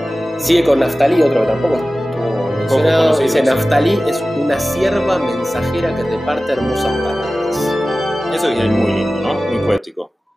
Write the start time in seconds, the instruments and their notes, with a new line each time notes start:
Already playing: bassoon E3, clarinet A4, cor anglais E5
0.08 trombone section E3 A3, french horn section E4, violin section E4 A4 E6, viola section C5, flute section E5
0.42 double bass section B1, cello section B2, bassoon E3, french horn section D4, clarinet G#4, viola section B4, flute section D5, cor anglais E5, violin section D6
0.75 trombone section E3 G#3, french horn section E4, violin section E4 G#4 E6, viola section G#4, flute section E5
1.10 trombone section E3 G#3, french horn section C4, violin section E4 G#4 C6, flute section C5, viola section E5
1.44 double bass section B1, cello section B2, french horn section B3, flute section B4, violin section B5
1.79 trombone section E3 G#3, french horn section G#3, violin section E4 G#4 G#5, flute section G#4
1.95 french horn section A3, flute section A4, violin section A5
2.12 trombone section E3 G#3, french horn section B3, violin section E4 G#4 B5, flute section B4, viola section D5
2.46 double bass section A1, cello section A2, bassoon E3, french horn section C4, clarinet A4, flute section C5, viola section C5, cor anglais E5, violin section C6
2.81 trombone section E3 A3, violin section E4 A4, viola section A4
2.98 french horn section D4, flute section D5, violin section D6
3.13 trombone section E3 A3, french horn section D4, violin section E4 A4 D6, flute section D5
3.47 double bass section A1, cello section A2, french horn section C4, flute section C5, viola section C5, violin section C6
3.84 trombone section E3 A3, violin section E4 A4, viola section E5
4.00 french horn section F4, flute section F5, violin section F6
4.17 trombone section E3 A3, french horn section E4, violin section E4 A4 E6, flute section E5
4.50 double bass section F1, cello section F2, bassoon F3, french horn section D4, clarinet A4, cor anglais C5, flute section D5, viola section D5, violin section D6
4.83 trombone section F3 A3, french horn section E4, violin section F4 A4 E6, viola section C5, flute section E5
5.19 trombone section F3 A3, french horn section D4, violin section F4 A4 D6, viola section A4, flute section D5
5.37 french horn section B3, flute section B4, violin section B5
5.53 double bass section F1, cello section F2, french horn section C4, flute section C5, violin section C6
5.86 trombone section F3 A3, french horn section A3, violin section F4 A4 A5, flute section A4
6.03 french horn section B3, flute section B4, violin section B5
6.20 trombone section F3 A3, french horn section C4, violin section F4 A4 C6, flute section C5
6.54 double bass section D2, cello section D2, bassoon F3, french horn section G4, clarinet A4, viola section D5, cor anglais D5, flute section G5, violin section G6
6.88 trombone section F3 A3, violin section F4 A4, viola section B4
7.21 trombone section F3 A3, violin section F4 A4 F6, french horn section F4, flute section F5
7.53 cello section D2, double bass section D2, viola section A4, french horn section A4, flute section A5, violin section A6
7.87 trombone section F3 A3, violin section F4 A4 G6, french horn section G4, flute section G5
8.22 trombone section F3 A3, french horn section F4, violin section F4 A4 F6, flute section F5
8.54 double bass section G1, cello section G2, bassoon F3, french horn section E4, viola section G4, clarinet B4, cor anglais D5, flute section E5, violin section E6
8.88 trombone section F3 B3, violin section F4 B4, viola section B4
9.22 trombone section F3 B3, french horn section D4, violin section F4 B4 D6, viola section A4, flute section D5
9.55 double bass section G1, cello section G2, viola section G4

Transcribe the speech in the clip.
Sigue con Naftalí, otro que tampoco estuvo mencionado. conocido, Dice, sí. Naftalí es una sierva mensajera que reparte hermosas palabras. Eso es muy lindo, ¿no? Muy poético.